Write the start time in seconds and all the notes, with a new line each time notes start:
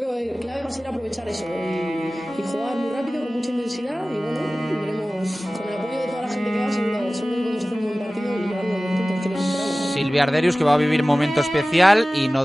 0.24 E2
1.28 E3
2.27 C#4
3.07 B3
3.87 D#3
5.07 F#3
5.45 E3
6.23 G#3
6.99 B3
7.73 A3
8.12 G#3
8.50 F#3
9.34 C#4
10.11 B3
11.22 E4
11.61 D#4